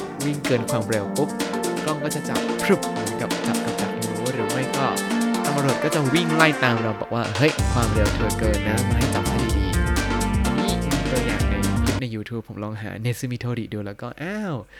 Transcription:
Already playing: G1 F3 A#3 A4, riser
0.20 snare, closed hi-hat, shaker
0.33 kick, shaker
0.44 snare, closed hi-hat, shaker
0.58 G3 A#3 F4 A4
0.68 D4, closed hi-hat, shaker
0.81 G3, kick, shaker
0.92 G2, closed hi-hat, shaker
1.05 G2
1.16 closed hi-hat, shaker
1.29 A#3, kick, shaker
1.40 snare, closed hi-hat, shaker
1.53 G3 A#3 F4 A4, closed hi-hat
1.64 C2 F3, snare, closed hi-hat, shaker
1.77 snare, shaker
1.87 G1 D4, kick, closed hi-hat, shaker
2.01 D4
2.11 kick, closed hi-hat, shaker
2.24 A#3, kick, shaker
2.35 A#3, snare, closed hi-hat, shaker
2.49 A#3 F4 A4, snare
2.59 D4, closed hi-hat, shaker
2.72 C4, kick, shaker
2.83 A#3 F4 A4, closed hi-hat, shaker
2.96 A#3 F4 A4, snare
3.07 A#1, closed hi-hat, shaker
3.20 shaker
3.31 G1, snare, closed hi-hat, shaker
3.44 A#3, snare
3.54 G1, snare, closed hi-hat, shaker
3.67 snare, shaker
3.78 G1 G3 A4, snare, closed hi-hat, shaker
4.02 closed hi-hat, shaker
4.15 shaker
4.26 closed hi-hat, shaker
4.39 G3 A#3 F4 A4
4.50 D4, snare, closed hi-hat, shaker
4.63 G3, shaker
4.73 G2, snare, closed hi-hat, shaker
4.87 G2
4.97 closed hi-hat, shaker
5.10 A#3, snare, shaker
5.21 closed hi-hat, shaker
5.34 G3 A#3 F4 A4, closed hi-hat
5.45 C2 F3, snare, shaker
5.58 closed hi-hat, shaker
5.69 G1 D4, snare, closed hi-hat, shaker
5.82 D4
5.92 snare, closed hi-hat, shaker
6.05 A#3, shaker
6.16 A#3, snare, closed hi-hat, shaker
6.29 A#3 F4 A4, shaker
6.40 D4, snare, closed hi-hat, shaker
6.53 C4, shaker
6.64 A#3 F4 A4
6.77 A#3 F4 A4
7.24 snare
7.35 snare
7.48 snare
7.59 G1 F3 G3 A#3 A4, kick, closed hi-hat, crash, impact, shaker
7.83 snare, closed hi-hat, shaker
7.95 A#3, kick, shaker
8.06 snare, clap, closed hi-hat, shaker
8.20 A#3 F4 A4
8.30 closed hi-hat, shaker
8.43 F3, kick, shaker
8.54 G2 D4, closed hi-hat, shaker
8.67 G2 G3
8.78 closed hi-hat, shaker
8.91 A#3, kick, shaker
9.02 snare, clap, closed hi-hat, shaker
9.15 A#3 F4 A4, closed hi-hat
9.26 C2 G3, snare, closed hi-hat, shaker
9.39 F4, snare, shaker
9.49 G1, kick, closed hi-hat, shaker
9.73 F3, kick, closed hi-hat, shaker
9.86 kick, shaker
9.97 G4, snare, clap, closed hi-hat, shaker
10.10 A#3 F4 A4, snare
10.21 G3, closed hi-hat, shaker
10.34 kick, shaker
10.45 A#3 F4 A4, closed hi-hat, shaker
10.58 G3 A#3 F4 A4, snare
10.68 A#1 F3, closed hi-hat, shaker
10.82 shaker
10.92 G1, snare, clap, closed hi-hat, shaker
11.05 A#3, snare
11.16 G1, snare, closed hi-hat, shaker
11.29 snare, shaker
11.40 G1 G3 F4, kick, closed hi-hat, shaker
11.63 snare, closed hi-hat, shaker
11.77 A#3, kick, shaker
11.87 snare, clap, closed hi-hat, shaker

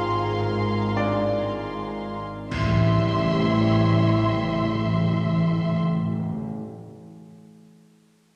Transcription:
Already playing: G#1 G#2 D#3 G#3 C4 F4 G#4 D5 F5 G#5 A#5 C6
0.96 D4 D5
2.50 A1 A2 C3 E3 G3 E4 G4 E5 C6, concert bass drum, crash, sub drop
2.57 A2
2.63 A2
2.70 A2
2.76 A2
2.82 A2
2.89 A2
2.95 A2
3.01 A2
3.08 A2
3.13 A2 C#5
3.20 A2
3.26 A2
3.32 A2
3.39 A2
3.45 A2
3.51 A2
3.58 A2
3.65 A2
3.71 A2
3.78 A2
3.84 A2
3.90 A2
3.97 A2
4.03 A2
4.10 A2
4.16 A2
4.22 A2
4.28 A2
4.34 A2
4.41 A2
4.47 A2
4.53 A2
4.60 A2
4.66 A2
4.73 A2
4.79 A2
4.85 A2
4.91 A2
4.97 A2
5.04 A2
5.11 A2
5.17 A2
5.24 A2
5.30 A2
5.37 A2
5.43 A2
5.50 A2
5.57 A2
5.63 A2
5.70 A2
5.76 A2
5.82 A2
5.88 A2
5.94 A2
6.00 A2
6.07 A2
6.13 A2
6.20 A2
6.26 A2
6.32 A2
6.38 A2
6.44 A2

